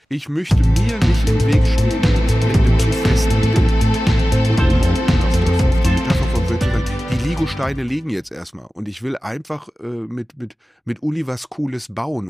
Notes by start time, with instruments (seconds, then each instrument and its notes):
0.51 fingered electric bass A1, string section E3 A3 C4 A4, kick, closed hi-hat
0.64 closed hi-hat
0.76 fingered electric bass A2, closed hi-hat
0.89 closed hi-hat
1.02 fingered electric bass A1, kick, snare, closed hi-hat
1.14 closed hi-hat
1.27 fingered electric bass A2, soft synth lead A4, closed hi-hat
1.40 fingered electric bass A2, closed hi-hat
1.52 fingered electric bass A1, soft synth lead C5, kick, closed hi-hat
1.65 closed hi-hat
1.78 fingered electric bass A2, closed hi-hat
1.91 closed hi-hat
2.03 fingered electric bass A1, soft synth lead B4, kick, snare, closed hi-hat
2.16 closed hi-hat
2.28 fingered electric bass A2, soft synth lead A4, closed hi-hat
2.42 closed hi-hat
2.54 fingered electric bass A1, soft synth lead G4, kick, closed hi-hat
2.67 closed hi-hat
2.79 fingered electric bass A2, soft synth lead A4, closed hi-hat
2.92 closed hi-hat
3.05 fingered electric bass A1, kick, snare, closed hi-hat
3.18 closed hi-hat
3.30 fingered electric bass A2, closed hi-hat
3.43 fingered electric bass A2, closed hi-hat
3.56 fingered electric bass A1, kick, closed hi-hat
3.69 closed hi-hat
3.81 fingered electric bass A2, closed hi-hat
3.94 closed hi-hat
4.07 fingered electric bass A1, kick, snare, closed hi-hat
4.19 closed hi-hat
4.32 fingered electric bass A2, soft synth lead C5, closed hi-hat
4.45 closed hi-hat
4.57 fingered electric bass F1, string section F3, clean electric guitar C4 F4 A4 C5, kick, closed hi-hat
4.70 closed hi-hat
4.83 fingered electric bass F2, closed hi-hat
4.96 closed hi-hat
5.08 fingered electric bass F1, kick, snare, closed hi-hat
5.21 closed hi-hat
5.34 fingered electric bass F2, soft synth lead A4, closed hi-hat
5.46 fingered electric bass F2, closed hi-hat
5.59 fingered electric bass F1, soft synth lead C5, kick, closed hi-hat
5.72 closed hi-hat
5.84 fingered electric bass F2, clean electric guitar C4 F4 A4 C5, closed hi-hat
5.97 closed hi-hat
6.10 fingered electric bass F1, kick, snare, closed hi-hat
6.23 closed hi-hat
6.35 fingered electric bass F2, soft synth lead B4, closed hi-hat
6.48 closed hi-hat
6.60 fingered electric bass G1, string section D3 G3 B3 G4, clean electric guitar B3 D4 G4 D5, kick, closed hi-hat
6.74 closed hi-hat
6.86 fingered electric bass G2, closed hi-hat
6.99 closed hi-hat
7.12 fingered electric bass G1, kick, snare, closed hi-hat
7.25 closed hi-hat
7.37 fingered electric bass G2, closed hi-hat
7.50 fingered electric bass G2, closed hi-hat
7.63 fingered electric bass G1, kick, closed hi-hat
7.75 closed hi-hat
7.88 fingered electric bass G2, clean electric guitar B3 D4 G4 B4, closed hi-hat
8.01 closed hi-hat
8.14 fingered electric bass G1, kick, snare, closed hi-hat
8.26 closed hi-hat
8.39 fingered electric bass G2, closed hi-hat
8.52 closed hi-hat